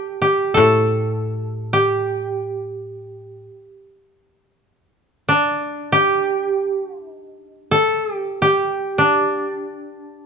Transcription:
koto
Already playing: G4 A4
0.22 G4
0.54 A2 A4
1.73 G4
5.29 D4
5.92 G4
6.90 F4
7.01 E4
7.13 D#4
7.71 A4
8.13 G4
8.42 G4
8.98 D4

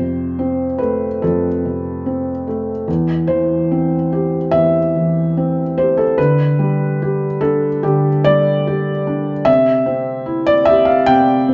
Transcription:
felt piano
Already playing: F2 C5
0.00 C3
0.39 C4
0.78 A3 B4
1.22 F2 A4
1.66 C3
2.06 C4
2.47 A3
2.88 E2
3.27 E3 C5
3.71 C4
4.13 G4
4.51 E2 E5
4.96 E3
5.37 C4
5.78 G4 C5
5.97 A4
6.18 D3 B4
6.59 G3
7.02 G4
7.41 D4 A4
7.83 D3 G4
8.24 G3 D5
8.67 G4
9.07 D4
9.45 C3 E5
9.86 C4
10.26 E4
10.47 D5
10.65 G4 E5
10.85 F5
11.06 C3 G5
11.48 C4

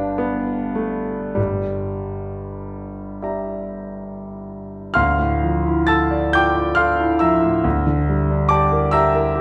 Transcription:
grand piano
Already playing: G1 D4 G4 B4 F5 A5
0.18 B3
0.75 A3
1.35 G1 G3
3.22 G4 D5 E5 A#5
4.94 D2 F5 C6 F6
5.18 A2
5.43 F3
5.67 E4
5.87 A4 A5 E6 A6
6.11 D5
6.33 F4 G5 D6 G6
6.56 D5
6.75 A4 F5 C6 F6
7.01 E4
7.19 F3 E5 A#5 E6
7.44 A2
7.64 D2
7.87 D3
8.09 G3
8.31 D4
8.49 G4 D5 A5 D6
8.72 A#4
8.91 G4 E5 A#5 E6
9.14 A#4
9.36 G4

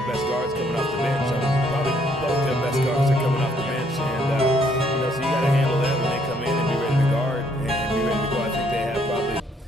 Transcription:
harpsichord
0.14 F#3 A4
0.55 E3
0.77 D#3 G#4
0.98 C#3
1.20 B2
1.41 C#3 F#4
1.63 D#3
1.85 E3 G#4
2.06 D#3
2.28 C#3 A4
2.50 B2
2.73 C3 F#5
2.95 C#3
3.15 D#3
3.37 E3
3.57 F#3
3.78 E3
3.98 D#3
4.19 C#3
4.39 C3 E5
4.61 D#5
4.80 D#3 C#5
5.22 E3 B4
5.43 C#3
5.64 D#3
5.84 E3 A4
6.04 F#3
6.46 E3 G#4
6.67 D#3
6.88 C#3
7.68 F3 G#5
7.90 A3
8.11 G#3
8.31 F#3
8.53 F3
8.95 G#3
9.15 F#3
9.36 E3 G5

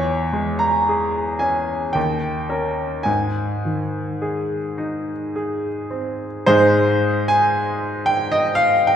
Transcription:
grand piano
Already playing: E2 C#5
0.33 G#3
0.59 A#5
0.89 G#4
1.39 C#4 G#5
1.93 D#2 G5
2.49 C#4 A#4
3.03 G#2 G#5
3.65 D#3
4.22 G#4
4.78 D#4
5.36 G#4
5.91 C4
6.46 G#2 G#3 D#4 G#4 C5
7.28 G#5
8.06 G5
8.32 D#5
8.55 F5
8.87 G5

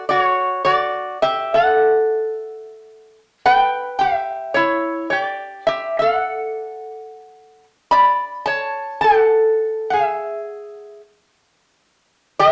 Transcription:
resonator guitar played with a steel bar
0.09 F#4 D5
0.20 C#5
0.65 F#4 D5
1.22 G4 E5
1.54 A4 F#5
3.46 B4 G5
3.99 G4 E5
4.54 E4 C#5
5.10 G4 C#5
5.21 D5
5.67 G4 E5
5.99 A4 F#5
7.91 D5 B5
8.46 C#5 A5
9.01 A4 F#5
9.90 G#4 E5
12.39 G4 E5

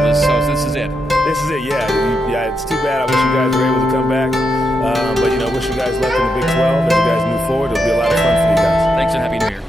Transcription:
guzheng
Already playing: D3 G3 A4 C5 D5
0.22 C5
1.10 C5
1.70 A4
1.81 A4
1.88 G4
2.71 A4
3.08 C3
3.12 C5
3.53 A4
4.33 A4
4.95 G4
5.16 G4
5.25 G4
5.30 G4
5.40 G4
5.46 G4
5.54 G4
5.62 G4
5.72 G4
5.79 G4
5.86 G4
6.03 C5
6.42 E3
6.48 E5
6.90 C5
7.75 D5
8.04 A5 C6
8.10 E3 G5
8.17 E5
8.57 A4
9.40 C5

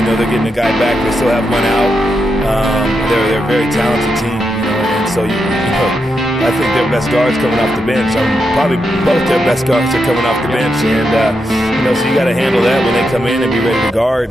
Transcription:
overdriven electric guitar
Already playing: D2 A2 D3 A3 F4
0.63 A2 E3 A3 C4 E4 A4
1.52 G2 D3 G3 B3 D4 G4
2.41 C3
2.63 C4
2.85 E4
3.07 C5
3.29 D2
3.50 D3
3.74 A3
3.96 F4
4.18 A2
4.40 A3
4.62 C4
4.83 A4
5.06 F2
5.29 G3
5.51 C4
5.73 F4
5.95 C3
6.18 C4
6.40 E4
6.62 C5
6.85 D2
7.06 D3
7.29 A3
7.52 F4
7.73 A2
7.96 A3
8.17 C4
8.40 A4
8.61 F2
8.84 G3
9.06 C4
9.28 F4
9.50 C3
9.72 C4
9.94 E4
10.16 C5
10.38 D2
10.60 D3
10.82 A3
11.05 F4
11.28 A2
11.50 A3
11.72 C4
11.96 A4
12.18 F2
12.40 G3
12.62 C4
12.84 F4
13.07 C3
13.29 C4
13.52 E4
13.73 C5

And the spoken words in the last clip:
know they're getting a guy back. They still have one out. Um, they're they're a very talented team, you know, and, and, so you you know, I think their best guards coming off the bench. I mean, probably both their best guards are coming off the yep. bench, and uh, you know, so you got to handle that when they come in and be ready to guard